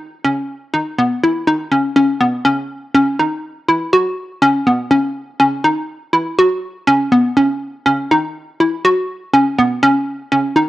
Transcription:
0.00 0.15 D#4 medium
0.24 0.64 C#4 medium
0.74 0.94 D#4 medium
0.98 1.18 B3 medium
1.23 1.43 E4 medium
1.47 1.67 D#4 medium
1.72 1.92 C#4 medium
1.96 2.16 C#4 medium
2.21 2.41 B3 medium
2.45 2.85 C#4 medium
2.95 3.15 C#4 medium
3.19 3.59 D#4 medium
3.69 3.88 E4 medium
3.93 4.33 F#4 medium
4.42 4.62 C#4 loud
4.67 4.87 B3 medium
4.91 5.31 C#4 medium
5.40 5.60 C#4 medium
5.64 6.04 D#4 medium
6.13 6.33 E4 medium
6.39 6.78 F#4 medium
6.87 7.07 C#4 medium
7.12 7.32 B3 medium
7.37 7.76 C#4 medium
7.86 8.06 C#4 medium
8.11 8.51 D#4 medium
8.60 8.80 E4 medium
8.85 9.24 F#4 medium
9.33 9.53 C#4 medium
9.58 9.78 B3 medium
9.83 10.22 C#4 medium
10.32 10.52 C#4 medium
10.56 10.68 D#4 medium

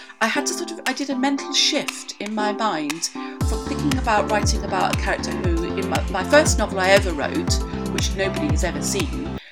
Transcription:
0.23 finger snap medium
0.35 0.75 A3 medium
0.35 0.76 C4 medium
0.35 0.76 E4 medium
0.35 0.76 G4 medium
0.86 finger snap loud
1.12 1.25 A3 medium
1.12 1.25 C4 medium
1.12 1.25 E4 medium
1.12 1.25 G4 medium
1.37 1.91 C4 medium
1.37 1.91 D4 medium
1.37 1.91 F4 medium
1.37 1.91 G4 medium
1.88 finger snap medium
2.26 finger snap medium
2.39 2.79 C4 medium
2.39 2.79 D4 medium
2.39 2.79 F4 medium
2.39 2.79 G4 medium
2.90 finger snap loud
3.15 3.29 C4 medium
3.15 3.29 D4 medium
3.15 3.29 F4 medium
3.15 3.29 G4 medium
3.40 3.50 D3 medium
3.40 5.42 D3 medium
3.40 7.44 A3 medium
3.40 3.47 C4 medium
3.40 7.44 C4 medium
3.40 3.47 D4 medium
3.40 7.44 F4 medium
3.40 3.47 F4 medium
3.40 3.48 A4 medium
3.40 kick loud
3.40 crash medium
3.53 3.63 D3 medium
3.53 3.87 C4 medium
3.53 3.87 D4 medium
3.53 3.87 F4 medium
3.53 3.87 A4 medium
3.53 closed hi-hat medium
3.66 4.09 D2 medium
3.79 3.88 D3 medium
3.79 closed hi-hat medium
3.91 4.01 C4 medium
3.91 finger snap loud
3.91 kick loud
4.04 closed hi-hat medium
4.17 4.49 D2 medium
4.17 4.70 C4 medium
4.17 4.70 D4 medium
4.17 4.70 F4 medium
4.17 4.70 A4 medium
4.17 4.26 D5 medium
4.29 4.39 D5 medium
4.29 finger snap medium
4.29 closed hi-hat medium
4.42 4.52 D3 medium
4.42 kick loud
4.55 4.66 D2 medium
4.55 closed hi-hat medium
4.68 5.10 D2 medium
4.68 4.77 D3 medium
4.81 closed hi-hat medium
4.93 5.03 C4 medium
4.93 finger snap loud
4.93 kick loud
5.06 5.15 F4 medium
5.06 closed hi-hat soft
5.19 5.40 D2 loud
5.19 5.28 C4 medium
5.31 5.41 F4 medium
5.31 closed hi-hat medium
5.44 5.54 F3 loud
5.44 5.51 A3 medium
5.44 5.51 C4 medium
5.44 5.51 F4 medium
5.44 5.51 A4 medium
5.44 kick loud
5.57 5.66 F3 medium
5.57 5.90 A3 medium
5.57 5.90 C4 medium
5.57 5.90 F4 medium
5.57 5.90 A4 medium
5.57 closed hi-hat medium
5.70 6.12 F2 medium
5.82 5.92 F3 medium
5.82 closed hi-hat medium
5.95 6.04 C4 medium
5.95 finger snap medium
5.95 kick loud
6.08 closed hi-hat medium
6.20 6.52 F2 loud
6.20 6.74 A3 medium
6.20 6.74 C4 medium
6.20 6.74 F4 medium
6.20 6.74 A4 medium
6.20 6.30 F5 medium
6.33 6.43 F5 medium
6.33 finger snap medium
6.33 closed hi-hat medium
6.46 6.55 F3 medium
6.46 kick loud
6.58 6.69 F2 medium
6.58 closed hi-hat soft
6.71 7.14 F2 medium
6.71 6.81 F3 medium
6.84 closed hi-hat medium
6.97 7.06 C4 medium
6.97 7.20 A5 medium
6.97 finger snap loud
6.97 kick loud
7.09 7.19 A4 medium
7.09 closed hi-hat medium
7.22 7.43 F2 loud
7.22 7.32 C4 medium
7.22 7.46 E5 medium
7.35 7.44 A4 medium
7.35 closed hi-hat medium
7.47 9.38 C3 medium
7.47 7.57 E3 loud
7.47 9.38 G3 medium
7.47 7.54 A3 medium
7.47 9.38 A3 medium
7.47 7.54 C4 medium
7.47 9.38 E4 medium
7.47 7.54 E4 medium
7.47 7.54 G4 medium
7.47 kick loud
7.60 7.70 E3 medium
7.60 7.93 A3 medium
7.60 7.94 C4 medium
7.60 7.94 E4 medium
7.60 7.94 A4 medium
7.60 closed hi-hat medium
7.73 8.15 C2 medium
7.86 7.95 E3 medium
7.86 closed hi-hat medium
7.98 8.08 C4 medium
7.98 finger snap medium
7.98 kick loud
8.11 closed hi-hat medium
8.24 8.56 C2 loud
8.24 8.77 A3 medium
8.24 8.77 C4 medium
8.24 8.77 E4 medium
8.24 8.77 G4 medium
8.24 8.33 E5 medium
8.36 8.46 E5 medium
8.36 finger snap medium
8.36 closed hi-hat medium
8.49 8.59 E3 medium
8.49 kick loud
8.62 8.72 C2 medium
8.62 closed hi-hat soft
8.75 9.17 C2 medium
8.75 8.84 E3 medium
8.87 closed hi-hat medium
9.00 9.09 C4 medium
9.00 finger snap loud
9.00 kick loud
9.13 9.22 A4 medium
9.13 closed hi-hat medium
9.25 9.38 C2 loud
9.25 9.35 C4 medium

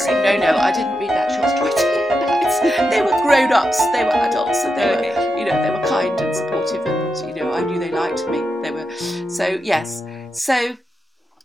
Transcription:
0.08 0.25 C4 medium
0.08 0.40 C5 medium
0.08 0.41 D#5 loud
0.26 0.44 G#4 medium
0.41 0.60 D#4 medium
0.41 0.58 D#5 medium
0.41 0.59 F#5 loud
0.57 0.74 C4 medium
0.57 1.06 F5 medium
0.57 1.09 G#5 loud
0.76 0.92 C4 medium
0.93 1.11 G#4 medium
1.09 1.28 D#4 medium
1.09 1.41 D#5 medium
1.09 1.43 F#5 loud
1.27 1.44 C4 medium
1.43 1.60 C#4 medium
1.43 1.59 C#5 medium
1.43 1.60 F5 loud
1.61 1.78 G#4 medium
1.61 1.77 A#4 medium
1.61 1.77 C#5 medium
1.77 1.95 F4 medium
1.77 2.09 C5 medium
1.77 2.10 D#5 loud
1.95 2.12 G#4 medium
2.10 2.28 C#4 medium
2.10 2.27 C#5 medium
2.10 2.27 F5 loud
2.28 2.46 F4 medium
2.28 2.44 F5 medium
2.28 2.45 G#5 loud
2.44 2.63 G#4 medium
2.44 2.60 D#5 medium
2.44 2.61 F#5 loud
2.62 2.79 F4 soft
2.62 2.78 C5 medium
2.62 2.79 D#5 medium
2.78 2.95 C4 medium
2.78 2.95 C5 medium
2.78 2.95 F5 loud
2.96 3.14 A4 medium
2.96 3.12 D#5 medium
2.96 3.13 F#5 loud
3.12 3.31 F4 medium
3.12 3.29 F5 medium
3.12 3.29 A5 loud
3.29 3.47 D#4 medium
3.29 3.61 F#5 medium
3.29 3.59 A#5 loud
3.47 3.63 C4 medium
3.63 3.81 A4 medium
3.63 3.80 D#5 medium
3.63 3.80 F#5 loud
3.79 3.98 F4 medium
3.79 3.96 F5 medium
3.79 3.97 A5 loud
3.97 4.15 D#4 medium
3.97 4.14 D#5 medium
3.97 4.14 F#5 medium
4.13 4.31 A#3 medium
4.13 4.46 F5 medium
4.13 4.48 G#5 loud
4.32 4.49 A#4 medium
4.47 4.66 F4 medium
4.47 4.80 D#5 medium
4.47 4.78 F#5 loud
4.65 4.83 C#4 medium
4.82 4.99 A#3 medium
4.82 5.14 C#5 medium
4.82 5.13 F5 loud
5.00 5.17 A#4 medium
5.16 5.34 F4 medium
5.16 5.48 C#5 medium
5.16 5.50 F5 loud
5.34 5.50 C#4 soft
5.50 5.67 D#3 medium
5.50 5.82 D#5 medium
5.50 5.84 F#5 loud
5.69 5.85 F#4 medium
5.83 6.02 D#4 medium
5.83 6.16 A#4 medium
5.83 6.17 C#5 loud
6.01 6.19 A#3 medium
6.17 6.35 D#3 medium
6.17 6.50 A#4 medium
6.17 6.52 D#5 medium
6.36 6.53 F#4 medium
6.52 6.71 D#4 soft
6.52 6.85 A#4 medium
6.52 6.83 C#5 medium
6.70 6.87 A#3 medium
6.86 7.04 D#3 medium
6.86 7.03 F#4 medium
6.86 7.18 C5 medium
7.04 7.23 F#4 soft
7.23 7.41 D#4 medium
7.41 7.58 C4 soft
7.41 7.58 F#4 medium
7.41 7.58 A#4 medium
7.58 7.75 F3 medium
7.58 7.74 F4 medium
7.58 7.79 A4 medium
7.76 7.94 F4 soft
7.92 8.12 D#4 soft
7.92 8.10 F#4 medium
7.92 8.10 A#4 medium
8.10 8.29 C4 soft
8.10 8.28 A4 medium
8.10 8.29 C5 medium
8.27 8.79 A#3 medium
8.27 8.86 C#4 soft
8.27 10.39 F4 medium
8.27 10.39 A#4 medium
9.00 9.51 F3 medium
9.73 10.23 A#2 soft

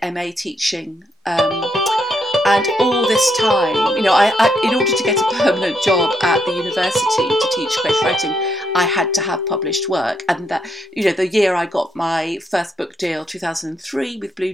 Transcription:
1.39 1.51 D5 medium
1.51 1.62 G4 medium
1.62 1.74 B4 medium
1.75 1.86 G4 medium
1.86 1.98 A4 medium
1.99 2.11 B4 medium
2.11 2.22 D5 medium
2.22 2.33 B4 medium
2.34 2.45 D5 medium
2.46 2.57 B4 medium
2.57 2.68 G4 medium
2.68 2.80 A4 medium
2.80 2.91 B4 medium
2.92 3.04 G4 medium
3.04 3.15 B4 medium
3.15 3.27 C5 medium
3.27 3.38 B4 medium
3.39 3.50 A4 medium
3.50 3.62 C5 medium
3.62 3.74 B4 medium
3.74 3.86 A4 medium
3.86 3.97 C5 medium
3.97 4.09 A4 medium
4.09 4.20 C5 medium
4.20 4.32 B4 medium
4.32 4.44 A4 medium
4.44 4.55 C5 medium
4.56 4.68 A4 medium
4.68 4.81 C5 medium
4.80 4.93 G4 medium
4.93 5.05 B4 medium
5.05 5.17 G4 medium
5.17 5.28 A4 medium
5.28 5.39 B4 medium
5.40 5.52 D5 medium
5.52 5.62 B4 medium
5.62 5.75 D5 medium
5.75 5.87 B4 medium
5.88 6.00 G4 medium
5.99 6.11 A4 medium
6.11 6.23 B4 medium
6.23 6.35 G4 medium
6.35 6.47 B4 medium
6.47 6.59 C5 medium
6.59 6.71 B4 medium
6.71 6.83 A4 medium
6.83 6.95 C5 medium
6.96 7.06 B4 medium
7.06 7.18 A4 medium
7.18 7.30 B4 medium
7.30 7.42 A4 medium
7.42 7.53 C5 medium
7.53 7.65 B4 medium
7.65 7.77 A4 medium
7.77 7.89 B4 medium
7.89 8.01 A4 medium
8.02 12.06 G4 medium
8.02 8.09 B4 medium
8.09 8.13 D5 medium
8.09 12.17 G5 medium

